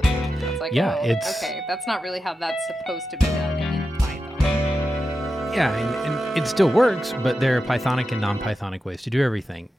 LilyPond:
<<
  \new Staff \with { instrumentName = "Electric slide guitar" } { \time 12/8 \key d \mixolydian \tempo 4. = 48 << { r8 b'8 d''8 e''8 fis''4. e''8 fis''8 ees''8 r4 | r1. | } \\ { a'1~ a'4 r4 | d''1. | } >> }
  \new Staff \with { instrumentName = "Tonewheel organ" } { \time 12/8 \key d \mixolydian <c' e' fis' b'>4 r2. r8 <des' f' g'>4. | <c' e' fis' b'>1. | }
  \new Staff \with { instrumentName = "Clean electric guitar" } { \time 12/8 \key d \mixolydian <d c' fis' b'>8 r1 <g des' f'>8 <ees g des' f'>8 r8 | <d c' fis' b'>1. | }
  \new Staff \with { instrumentName = "Tenor saxophone" } { \time 12/8 \key d \mixolydian r1. | a1. | }
  \new Staff \with { instrumentName = "Fingered electric bass" } { \clef bass \time 12/8 \key d \mixolydian d,4 r2. r8 ees,4. | d,1. | }
  \new DrumStaff \with { instrumentName = "Drums" } \drummode { \time 12/8 <cymc hh bd>4. r4. r4. <hh bd sn>4 <hh bd sn>8 | <cymc bd>4. r4. r4. r4. | }
>>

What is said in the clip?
That's like, Yeah, oh, it's- okay. That's not really how that's supposed to be done in Python. Yeah, and, and it still works, but there are Pythonic and non Pythonic ways to do everything.